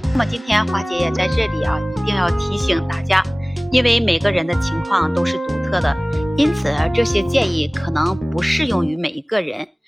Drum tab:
CC |x------|-------|-------|-------|
HH |xxxxxxx|xxxxxxx|xxxxxxx|xxxxxxx|
SD |-------|-------|-------|--o----|
BD |o---oo-|oo-----|o---oo-|oo-----|